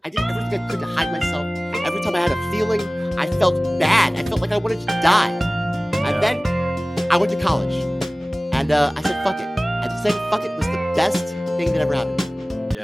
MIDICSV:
0, 0, Header, 1, 7, 480
1, 0, Start_track
1, 0, Key_signature, -2, "major"
1, 0, Tempo, 521739
1, 166, Time_signature, 4, 2, 24, 8
1, 11728, End_track
2, 0, Start_track
2, 0, Title_t, "Clean electric guitar"
2, 0, Program_c, 0, 27
2, 158, Note_on_c, 0, 77, 78
2, 747, Note_off_c, 0, 77, 0
2, 747, Note_on_c, 0, 75, 78
2, 930, Note_off_c, 0, 75, 0
2, 933, Note_on_c, 0, 79, 82
2, 1113, Note_off_c, 0, 79, 0
2, 1117, Note_on_c, 0, 77, 76
2, 1600, Note_on_c, 0, 74, 73
2, 1619, Note_off_c, 0, 77, 0
2, 2081, Note_off_c, 0, 74, 0
2, 2084, Note_on_c, 0, 72, 75
2, 3494, Note_off_c, 0, 72, 0
2, 11728, End_track
3, 0, Start_track
3, 0, Title_t, "Pedal steel guitar"
3, 0, Program_c, 1, 26
3, 4493, Note_on_c, 1, 79, 101
3, 4971, Note_off_c, 1, 79, 0
3, 4975, Note_on_c, 1, 77, 87
3, 5455, Note_on_c, 1, 74, 82
3, 5469, Note_off_c, 1, 77, 0
3, 5934, Note_on_c, 1, 72, 63
3, 5949, Note_off_c, 1, 74, 0
3, 7336, Note_off_c, 1, 72, 0
3, 8331, Note_on_c, 1, 79, 92
3, 8804, Note_off_c, 1, 79, 0
3, 8808, Note_on_c, 1, 77, 87
3, 9284, Note_on_c, 1, 75, 81
3, 9303, Note_off_c, 1, 77, 0
3, 9765, Note_on_c, 1, 72, 66
3, 9781, Note_off_c, 1, 75, 0
3, 11168, Note_off_c, 1, 72, 0
3, 11728, End_track
4, 0, Start_track
4, 0, Title_t, "Pedal steel guitar"
4, 0, Program_c, 2, 26
4, 4496, Note_on_c, 2, 70, 67
4, 4509, Note_on_c, 2, 74, 59
4, 4516, Note_on_c, 2, 77, 60
4, 5921, Note_off_c, 2, 70, 0
4, 5928, Note_off_c, 2, 74, 0
4, 5930, Note_off_c, 2, 77, 0
4, 5931, Note_on_c, 2, 70, 68
4, 5939, Note_on_c, 2, 74, 67
4, 5947, Note_on_c, 2, 77, 68
4, 6169, Note_off_c, 2, 74, 0
4, 6169, Note_on_c, 2, 72, 67
4, 7832, Note_off_c, 2, 70, 0
4, 7836, Note_off_c, 2, 72, 0
4, 7840, Note_off_c, 2, 77, 0
4, 8320, Note_on_c, 2, 70, 65
4, 8331, Note_on_c, 2, 75, 68
4, 8339, Note_on_c, 2, 77, 64
4, 8569, Note_off_c, 2, 77, 0
4, 8569, Note_on_c, 2, 79, 64
4, 9750, Note_off_c, 2, 70, 0
4, 9755, Note_off_c, 2, 75, 0
4, 9759, Note_off_c, 2, 79, 0
4, 9764, Note_on_c, 2, 70, 59
4, 9774, Note_on_c, 2, 72, 61
4, 9782, Note_on_c, 2, 79, 66
4, 9948, Note_off_c, 2, 70, 0
4, 9948, Note_on_c, 2, 69, 59
4, 10012, Note_off_c, 2, 79, 0
4, 10012, Note_on_c, 2, 77, 66
4, 11665, Note_off_c, 2, 69, 0
4, 11670, Note_off_c, 2, 72, 0
4, 11674, Note_off_c, 2, 77, 0
4, 11728, End_track
5, 0, Start_track
5, 0, Title_t, "Steel-string acoustic guitar"
5, 0, Program_c, 3, 25
5, 164, Note_on_c, 3, 46, 71
5, 171, Note_on_c, 3, 62, 49
5, 468, Note_on_c, 3, 65, 56
5, 655, Note_on_c, 3, 53, 48
5, 939, Note_off_c, 3, 62, 0
5, 950, Note_on_c, 3, 62, 53
5, 1128, Note_off_c, 3, 46, 0
5, 1133, Note_on_c, 3, 41, 59
5, 1429, Note_off_c, 3, 65, 0
5, 1433, Note_on_c, 3, 65, 60
5, 1602, Note_off_c, 3, 53, 0
5, 1606, Note_on_c, 3, 53, 55
5, 1614, Note_on_c, 3, 58, 51
5, 1907, Note_off_c, 3, 65, 0
5, 1911, Note_on_c, 3, 65, 59
5, 2074, Note_off_c, 3, 62, 0
5, 2075, Note_off_c, 3, 41, 0
5, 2086, Note_on_c, 3, 41, 67
5, 2095, Note_on_c, 3, 60, 57
5, 2123, Note_off_c, 3, 58, 0
5, 2376, Note_off_c, 3, 65, 0
5, 2387, Note_on_c, 3, 65, 61
5, 2566, Note_off_c, 3, 53, 0
5, 2570, Note_on_c, 3, 53, 53
5, 2861, Note_off_c, 3, 60, 0
5, 2872, Note_on_c, 3, 60, 54
5, 3061, Note_on_c, 3, 48, 62
5, 3345, Note_off_c, 3, 65, 0
5, 3356, Note_on_c, 3, 65, 59
5, 3533, Note_off_c, 3, 53, 0
5, 3538, Note_off_c, 3, 48, 0
5, 3542, Note_on_c, 3, 53, 62
5, 3549, Note_on_c, 3, 58, 55
5, 3825, Note_off_c, 3, 65, 0
5, 3836, Note_on_c, 3, 65, 53
5, 3996, Note_off_c, 3, 53, 0
5, 3999, Note_off_c, 3, 58, 0
5, 4012, Note_off_c, 3, 41, 0
5, 4016, Note_on_c, 3, 46, 63
5, 4018, Note_off_c, 3, 60, 0
5, 4024, Note_on_c, 3, 62, 60
5, 4307, Note_off_c, 3, 65, 0
5, 4318, Note_on_c, 3, 65, 67
5, 4499, Note_off_c, 3, 62, 0
5, 4503, Note_on_c, 3, 53, 54
5, 4509, Note_on_c, 3, 62, 57
5, 4794, Note_off_c, 3, 65, 0
5, 4798, Note_on_c, 3, 65, 65
5, 4976, Note_off_c, 3, 46, 0
5, 4981, Note_on_c, 3, 41, 64
5, 5267, Note_off_c, 3, 62, 0
5, 5278, Note_on_c, 3, 62, 55
5, 5452, Note_off_c, 3, 41, 0
5, 5455, Note_on_c, 3, 45, 62
5, 5740, Note_off_c, 3, 45, 0
5, 5744, Note_on_c, 3, 43, 59
5, 5916, Note_off_c, 3, 53, 0
5, 5917, Note_off_c, 3, 62, 0
5, 5929, Note_off_c, 3, 43, 0
5, 5933, Note_on_c, 3, 41, 69
5, 5938, Note_on_c, 3, 60, 64
5, 6217, Note_off_c, 3, 65, 0
5, 6228, Note_on_c, 3, 65, 66
5, 6404, Note_off_c, 3, 60, 0
5, 6408, Note_on_c, 3, 53, 52
5, 6416, Note_on_c, 3, 60, 52
5, 6695, Note_off_c, 3, 65, 0
5, 6706, Note_on_c, 3, 65, 67
5, 6891, Note_on_c, 3, 48, 64
5, 7171, Note_off_c, 3, 60, 0
5, 7182, Note_on_c, 3, 60, 58
5, 7354, Note_off_c, 3, 53, 0
5, 7365, Note_on_c, 3, 53, 54
5, 7372, Note_off_c, 3, 48, 0
5, 7658, Note_off_c, 3, 65, 0
5, 7669, Note_on_c, 3, 65, 58
5, 7826, Note_off_c, 3, 53, 0
5, 7849, Note_on_c, 3, 51, 72
5, 7850, Note_off_c, 3, 65, 0
5, 7851, Note_off_c, 3, 60, 0
5, 7852, Note_off_c, 3, 41, 0
5, 7854, Note_on_c, 3, 67, 64
5, 8139, Note_off_c, 3, 67, 0
5, 8150, Note_on_c, 3, 67, 67
5, 8330, Note_off_c, 3, 67, 0
5, 8334, Note_on_c, 3, 58, 58
5, 8341, Note_on_c, 3, 67, 54
5, 8625, Note_off_c, 3, 67, 0
5, 8636, Note_on_c, 3, 67, 67
5, 8808, Note_on_c, 3, 46, 62
5, 9102, Note_off_c, 3, 67, 0
5, 9113, Note_on_c, 3, 67, 64
5, 9282, Note_off_c, 3, 58, 0
5, 9293, Note_on_c, 3, 58, 55
5, 9582, Note_off_c, 3, 67, 0
5, 9593, Note_on_c, 3, 67, 60
5, 9749, Note_off_c, 3, 58, 0
5, 9753, Note_off_c, 3, 67, 0
5, 9768, Note_off_c, 3, 46, 0
5, 9768, Note_off_c, 3, 51, 0
5, 9777, Note_on_c, 3, 41, 64
5, 9784, Note_on_c, 3, 60, 58
5, 10078, Note_on_c, 3, 69, 64
5, 10250, Note_off_c, 3, 60, 0
5, 10254, Note_on_c, 3, 53, 55
5, 10261, Note_on_c, 3, 60, 54
5, 10544, Note_off_c, 3, 69, 0
5, 10556, Note_on_c, 3, 69, 60
5, 10738, Note_on_c, 3, 48, 64
5, 11026, Note_off_c, 3, 60, 0
5, 11036, Note_on_c, 3, 60, 54
5, 11207, Note_off_c, 3, 41, 0
5, 11211, Note_on_c, 3, 43, 54
5, 11496, Note_off_c, 3, 43, 0
5, 11500, Note_on_c, 3, 45, 58
5, 11667, Note_off_c, 3, 53, 0
5, 11670, Note_off_c, 3, 48, 0
5, 11672, Note_off_c, 3, 69, 0
5, 11687, Note_off_c, 3, 45, 0
5, 11690, Note_on_c, 3, 46, 71
5, 11693, Note_off_c, 3, 60, 0
5, 11696, Note_on_c, 3, 62, 65
5, 11728, Note_off_c, 3, 46, 0
5, 11728, Note_off_c, 3, 62, 0
5, 11728, End_track
6, 0, Start_track
6, 0, Title_t, "Fingered electric bass"
6, 0, Program_c, 4, 33
6, 166, Note_on_c, 4, 34, 68
6, 883, Note_off_c, 4, 34, 0
6, 1131, Note_on_c, 4, 41, 71
6, 1846, Note_off_c, 4, 41, 0
6, 2090, Note_on_c, 4, 29, 84
6, 2806, Note_off_c, 4, 29, 0
6, 3054, Note_on_c, 4, 31, 81
6, 3462, Note_off_c, 4, 31, 0
6, 3539, Note_on_c, 4, 33, 62
6, 3945, Note_off_c, 4, 33, 0
6, 4016, Note_on_c, 4, 34, 79
6, 4730, Note_off_c, 4, 34, 0
6, 4975, Note_on_c, 4, 33, 78
6, 5383, Note_off_c, 4, 33, 0
6, 5456, Note_on_c, 4, 31, 69
6, 5863, Note_off_c, 4, 31, 0
6, 5935, Note_on_c, 4, 29, 82
6, 6648, Note_off_c, 4, 29, 0
6, 6893, Note_on_c, 4, 36, 81
6, 7607, Note_off_c, 4, 36, 0
6, 7847, Note_on_c, 4, 39, 85
6, 8563, Note_off_c, 4, 39, 0
6, 8807, Note_on_c, 4, 34, 77
6, 9522, Note_off_c, 4, 34, 0
6, 9769, Note_on_c, 4, 41, 79
6, 10483, Note_off_c, 4, 41, 0
6, 10732, Note_on_c, 4, 36, 82
6, 11444, Note_off_c, 4, 36, 0
6, 11691, Note_on_c, 4, 34, 80
6, 11728, Note_off_c, 4, 34, 0
6, 11728, End_track
7, 0, Start_track
7, 0, Title_t, "Drums"
7, 163, Note_on_c, 9, 42, 76
7, 166, Note_on_c, 9, 36, 96
7, 255, Note_off_c, 9, 42, 0
7, 258, Note_off_c, 9, 36, 0
7, 457, Note_on_c, 9, 42, 59
7, 549, Note_off_c, 9, 42, 0
7, 641, Note_on_c, 9, 37, 87
7, 641, Note_on_c, 9, 42, 74
7, 733, Note_off_c, 9, 37, 0
7, 733, Note_off_c, 9, 42, 0
7, 940, Note_on_c, 9, 36, 63
7, 940, Note_on_c, 9, 42, 50
7, 1032, Note_off_c, 9, 36, 0
7, 1032, Note_off_c, 9, 42, 0
7, 1129, Note_on_c, 9, 36, 88
7, 1130, Note_on_c, 9, 42, 70
7, 1221, Note_off_c, 9, 36, 0
7, 1222, Note_off_c, 9, 42, 0
7, 1426, Note_on_c, 9, 42, 54
7, 1518, Note_off_c, 9, 42, 0
7, 1608, Note_on_c, 9, 37, 93
7, 1608, Note_on_c, 9, 42, 74
7, 1700, Note_off_c, 9, 37, 0
7, 1700, Note_off_c, 9, 42, 0
7, 1899, Note_on_c, 9, 42, 51
7, 1991, Note_off_c, 9, 42, 0
7, 2089, Note_on_c, 9, 42, 76
7, 2091, Note_on_c, 9, 36, 102
7, 2181, Note_off_c, 9, 42, 0
7, 2183, Note_off_c, 9, 36, 0
7, 2383, Note_on_c, 9, 42, 52
7, 2475, Note_off_c, 9, 42, 0
7, 2568, Note_on_c, 9, 37, 95
7, 2568, Note_on_c, 9, 42, 73
7, 2660, Note_off_c, 9, 37, 0
7, 2660, Note_off_c, 9, 42, 0
7, 2864, Note_on_c, 9, 42, 52
7, 2865, Note_on_c, 9, 36, 65
7, 2956, Note_off_c, 9, 42, 0
7, 2957, Note_off_c, 9, 36, 0
7, 3049, Note_on_c, 9, 42, 72
7, 3053, Note_on_c, 9, 36, 90
7, 3141, Note_off_c, 9, 42, 0
7, 3145, Note_off_c, 9, 36, 0
7, 3345, Note_on_c, 9, 42, 48
7, 3437, Note_off_c, 9, 42, 0
7, 3533, Note_on_c, 9, 37, 98
7, 3533, Note_on_c, 9, 42, 71
7, 3625, Note_off_c, 9, 37, 0
7, 3625, Note_off_c, 9, 42, 0
7, 3826, Note_on_c, 9, 38, 45
7, 3918, Note_off_c, 9, 38, 0
7, 3919, Note_on_c, 9, 43, 72
7, 4011, Note_off_c, 9, 43, 0
7, 4014, Note_on_c, 9, 42, 85
7, 4015, Note_on_c, 9, 36, 112
7, 4106, Note_off_c, 9, 42, 0
7, 4107, Note_off_c, 9, 36, 0
7, 4307, Note_on_c, 9, 42, 62
7, 4399, Note_off_c, 9, 42, 0
7, 4497, Note_on_c, 9, 38, 85
7, 4497, Note_on_c, 9, 42, 82
7, 4589, Note_off_c, 9, 38, 0
7, 4589, Note_off_c, 9, 42, 0
7, 4791, Note_on_c, 9, 42, 52
7, 4883, Note_off_c, 9, 42, 0
7, 4975, Note_on_c, 9, 36, 102
7, 4975, Note_on_c, 9, 42, 80
7, 5067, Note_off_c, 9, 36, 0
7, 5067, Note_off_c, 9, 42, 0
7, 5268, Note_on_c, 9, 42, 58
7, 5360, Note_off_c, 9, 42, 0
7, 5455, Note_on_c, 9, 38, 95
7, 5455, Note_on_c, 9, 42, 78
7, 5547, Note_off_c, 9, 38, 0
7, 5547, Note_off_c, 9, 42, 0
7, 5747, Note_on_c, 9, 42, 55
7, 5839, Note_off_c, 9, 42, 0
7, 5935, Note_on_c, 9, 36, 103
7, 5936, Note_on_c, 9, 42, 87
7, 6027, Note_off_c, 9, 36, 0
7, 6028, Note_off_c, 9, 42, 0
7, 6228, Note_on_c, 9, 42, 59
7, 6320, Note_off_c, 9, 42, 0
7, 6414, Note_on_c, 9, 38, 101
7, 6414, Note_on_c, 9, 42, 76
7, 6506, Note_off_c, 9, 38, 0
7, 6506, Note_off_c, 9, 42, 0
7, 6705, Note_on_c, 9, 42, 52
7, 6797, Note_off_c, 9, 42, 0
7, 6891, Note_on_c, 9, 36, 98
7, 6892, Note_on_c, 9, 42, 74
7, 6983, Note_off_c, 9, 36, 0
7, 6984, Note_off_c, 9, 42, 0
7, 7183, Note_on_c, 9, 42, 54
7, 7275, Note_off_c, 9, 42, 0
7, 7371, Note_on_c, 9, 38, 101
7, 7371, Note_on_c, 9, 42, 79
7, 7463, Note_off_c, 9, 38, 0
7, 7463, Note_off_c, 9, 42, 0
7, 7660, Note_on_c, 9, 42, 56
7, 7661, Note_on_c, 9, 36, 72
7, 7752, Note_off_c, 9, 42, 0
7, 7753, Note_off_c, 9, 36, 0
7, 7844, Note_on_c, 9, 42, 76
7, 7848, Note_on_c, 9, 36, 109
7, 7936, Note_off_c, 9, 42, 0
7, 7940, Note_off_c, 9, 36, 0
7, 8138, Note_on_c, 9, 42, 60
7, 8230, Note_off_c, 9, 42, 0
7, 8324, Note_on_c, 9, 38, 100
7, 8324, Note_on_c, 9, 42, 74
7, 8416, Note_off_c, 9, 38, 0
7, 8416, Note_off_c, 9, 42, 0
7, 8619, Note_on_c, 9, 42, 58
7, 8711, Note_off_c, 9, 42, 0
7, 8804, Note_on_c, 9, 42, 74
7, 8807, Note_on_c, 9, 36, 99
7, 8896, Note_off_c, 9, 42, 0
7, 8899, Note_off_c, 9, 36, 0
7, 9097, Note_on_c, 9, 42, 54
7, 9189, Note_off_c, 9, 42, 0
7, 9284, Note_on_c, 9, 38, 103
7, 9284, Note_on_c, 9, 42, 85
7, 9376, Note_off_c, 9, 38, 0
7, 9376, Note_off_c, 9, 42, 0
7, 9581, Note_on_c, 9, 42, 58
7, 9673, Note_off_c, 9, 42, 0
7, 9766, Note_on_c, 9, 42, 88
7, 9769, Note_on_c, 9, 36, 113
7, 9858, Note_off_c, 9, 42, 0
7, 9861, Note_off_c, 9, 36, 0
7, 10063, Note_on_c, 9, 42, 57
7, 10155, Note_off_c, 9, 42, 0
7, 10250, Note_on_c, 9, 38, 91
7, 10250, Note_on_c, 9, 42, 75
7, 10342, Note_off_c, 9, 38, 0
7, 10342, Note_off_c, 9, 42, 0
7, 10543, Note_on_c, 9, 42, 52
7, 10635, Note_off_c, 9, 42, 0
7, 10729, Note_on_c, 9, 42, 73
7, 10730, Note_on_c, 9, 36, 92
7, 10821, Note_off_c, 9, 42, 0
7, 10822, Note_off_c, 9, 36, 0
7, 11022, Note_on_c, 9, 42, 55
7, 11114, Note_off_c, 9, 42, 0
7, 11208, Note_on_c, 9, 38, 95
7, 11208, Note_on_c, 9, 42, 77
7, 11300, Note_off_c, 9, 38, 0
7, 11300, Note_off_c, 9, 42, 0
7, 11502, Note_on_c, 9, 36, 64
7, 11502, Note_on_c, 9, 42, 47
7, 11594, Note_off_c, 9, 36, 0
7, 11594, Note_off_c, 9, 42, 0
7, 11687, Note_on_c, 9, 42, 73
7, 11689, Note_on_c, 9, 36, 109
7, 11728, Note_off_c, 9, 36, 0
7, 11728, Note_off_c, 9, 42, 0
7, 11728, End_track
0, 0, End_of_file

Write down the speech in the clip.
I did everything I could to hide myself. Every time I had a feeling, I felt bad. I felt like I wanted to die. Yeah. And then I went to college, and uh, I said "fuck it." And saying "fuck it" was the best thing that ever happened to me. yeah.